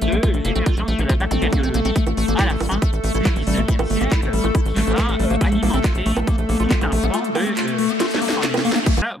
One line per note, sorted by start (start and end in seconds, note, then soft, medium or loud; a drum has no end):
0.00 0.08 A#1 loud
0.00 8.87 A3 medium
0.00 0.14 A3 medium
0.00 8.87 A4 medium
0.00 closed hi-hat medium
0.12 0.19 A#1 medium
0.12 0.16 C4 medium
0.12 closed hi-hat soft
0.23 0.29 F4 medium
0.23 kick loud
0.23 closed hi-hat medium
0.34 0.41 A#1 medium
0.34 closed hi-hat soft
0.45 0.51 F1 loud
0.45 0.54 A#3 medium
0.45 closed hi-hat medium
0.55 0.62 A#1 medium
0.55 0.59 C4 medium
0.55 closed hi-hat soft
0.66 0.75 F4 medium
0.66 kick loud
0.66 closed hi-hat medium
0.77 0.84 A#1 medium
0.77 closed hi-hat soft
0.88 0.95 A#1 loud
0.88 1.00 A3 medium
0.88 closed hi-hat soft
0.99 1.05 A#1 medium
0.99 1.02 C4 medium
0.99 closed hi-hat soft
1.09 1.15 F4 medium
1.09 kick loud
1.09 closed hi-hat medium
1.20 1.27 A#1 medium
1.20 closed hi-hat soft
1.31 1.38 A#1 loud
1.31 1.43 C4 medium
1.31 closed hi-hat medium
1.31 zap medium
1.42 1.49 A#1 medium
1.42 1.48 A#3 medium
1.42 closed hi-hat soft
1.53 1.61 A#3 medium
1.53 kick loud
1.53 closed hi-hat medium
1.63 1.70 A#1 medium
1.63 1.69 C4 medium
1.63 closed hi-hat soft
1.74 1.81 A#1 loud
1.74 1.80 A#3 medium
1.74 closed hi-hat medium
1.85 1.92 A#1 medium
1.85 1.91 C4 medium
1.85 closed hi-hat soft
1.96 2.05 A3 medium
1.96 kick loud
1.96 closed hi-hat medium
2.07 2.13 A1 medium
2.07 closed hi-hat soft
2.07 high bongo soft
2.17 2.24 A1 medium
2.17 2.26 A3 medium
2.17 open hi-hat loud
2.28 2.35 A1 medium
2.28 2.34 A#3 medium
2.28 closed hi-hat soft
2.39 2.48 E4 medium
2.39 kick loud
2.39 clap loud
2.39 closed hi-hat medium
2.50 2.57 A1 medium
2.50 closed hi-hat soft
2.60 2.67 A1 loud
2.60 2.66 G3 medium
2.60 open hi-hat loud
2.60 high bongo medium
2.71 2.78 A1 medium
2.71 2.75 C#4 medium
2.71 closed hi-hat soft
2.82 2.91 A3 medium
2.82 kick loud
2.82 closed hi-hat medium
2.93 3.00 A1 medium
2.93 closed hi-hat soft
3.04 3.10 A1 loud
3.04 3.13 A3 medium
3.04 open hi-hat loud
3.14 3.21 A1 medium
3.14 3.18 E4 medium
3.14 closed hi-hat soft
3.25 3.34 E4 medium
3.25 kick loud
3.25 clap loud
3.25 closed hi-hat medium
3.25 high bongo soft
3.36 3.43 A1 medium
3.36 closed hi-hat soft
3.47 3.54 A1 loud
3.47 3.59 G3 medium
3.47 open hi-hat loud
3.58 3.64 A1 medium
3.58 3.61 A#3 medium
3.58 closed hi-hat soft
3.68 3.74 E4 medium
3.68 kick loud
3.68 closed hi-hat medium
3.79 3.86 A1 medium
3.79 closed hi-hat soft
3.79 high bongo medium
3.90 3.97 G1 loud
3.90 3.99 A3 medium
3.90 open hi-hat medium
4.01 4.08 A1 medium
4.01 4.04 A#3 medium
4.01 closed hi-hat soft
4.12 4.20 E4 medium
4.12 kick loud
4.12 clap loud
4.12 closed hi-hat medium
4.22 4.29 A1 medium
4.22 closed hi-hat soft
4.33 4.40 A1 loud
4.33 4.45 G3 medium
4.33 open hi-hat loud
4.44 4.51 A1 medium
4.44 4.47 A#3 medium
4.44 closed hi-hat soft
4.44 high bongo soft
4.55 4.61 E4 medium
4.55 kick loud
4.55 closed hi-hat medium
4.65 4.72 A1 medium
4.65 closed hi-hat soft
4.76 4.83 A1 loud
4.76 4.85 A3 medium
4.76 clap medium
4.76 open hi-hat loud
4.87 4.94 A1 loud
4.87 4.93 A3 medium
4.87 closed hi-hat soft
4.98 5.07 A3 medium
4.98 kick loud
4.98 clap loud
4.98 closed hi-hat medium
4.98 high bongo medium
5.09 5.15 A1 medium
5.09 closed hi-hat soft
5.19 5.26 A1 loud
5.19 5.25 G3 medium
5.19 open hi-hat loud
5.30 5.37 A1 medium
5.30 5.36 A#3 medium
5.30 closed hi-hat soft
5.41 5.50 A#3 medium
5.41 kick loud
5.41 closed hi-hat loud
5.41 riser medium
5.52 5.59 A#1 medium
5.52 closed hi-hat soft
5.63 5.69 A#1 medium
5.63 5.72 A#3 medium
5.63 open hi-hat medium
5.63 high bongo soft
5.73 5.80 A#1 medium
5.73 5.79 C4 medium
5.73 closed hi-hat soft
5.84 5.93 F4 medium
5.84 kick loud
5.84 clap loud
5.84 closed hi-hat medium
5.95 6.02 A#1 medium
5.95 closed hi-hat soft
6.06 6.13 A#1 loud
6.06 6.12 A3 medium
6.06 open hi-hat loud
6.17 6.23 A#1 medium
6.17 6.20 D4 medium
6.17 closed hi-hat soft
6.17 high bongo medium
6.27 6.36 A#3 medium
6.27 kick loud
6.27 closed hi-hat loud
6.38 6.45 A#1 medium
6.38 closed hi-hat soft
6.49 6.56 A#1 loud
6.49 6.58 A#3 medium
6.49 open hi-hat loud
6.60 6.67 A#1 medium
6.60 6.63 F4 medium
6.60 closed hi-hat soft
6.71 6.79 F4 medium
6.71 kick loud
6.71 clap loud
6.71 closed hi-hat loud
6.81 6.88 A#1 medium
6.81 closed hi-hat soft
6.81 high bongo soft
6.92 6.99 A#1 loud
6.92 7.04 A3 medium
6.92 open hi-hat loud
7.03 7.10 A#1 medium
7.03 7.06 C4 medium
7.03 closed hi-hat soft
7.14 7.20 F4 medium
7.14 closed hi-hat loud
7.24 closed hi-hat soft
7.35 7.44 A#3 medium
7.35 open hi-hat loud
7.35 high bongo medium
7.46 7.50 C4 medium
7.46 closed hi-hat soft
7.57 7.66 F4 medium
7.57 clap loud
7.57 closed hi-hat loud
7.68 closed hi-hat soft
7.78 7.91 A3 medium
7.78 open hi-hat loud
7.89 7.93 C4 medium
7.89 closed hi-hat soft
8.00 8.06 F4 medium
8.00 snare medium
8.00 closed hi-hat medium
8.00 high bongo soft
8.11 snare medium
8.11 closed hi-hat soft
8.22 8.28 A#3 medium
8.22 open hi-hat loud
8.29 8.36 A#3 medium
8.29 snare medium
8.29 closed hi-hat soft
8.43 8.47 A#3 medium
8.43 snare medium
8.43 clap loud
8.43 closed hi-hat loud
8.54 snare loud
8.54 closed hi-hat soft
8.54 high bongo medium
8.65 8.71 A#3 loud
8.65 open hi-hat loud
8.72 8.79 A#3 loud
8.72 snare loud
8.72 closed hi-hat soft
8.86 9.02 E3 medium
8.86 8.95 A3 medium
8.86 9.02 E4 medium
8.86 kick loud
8.86 closed hi-hat loud
8.86 crash loud
8.86 downlifter medium
8.97 9.02 A1 medium
8.97 closed hi-hat soft
8.97 high bongo soft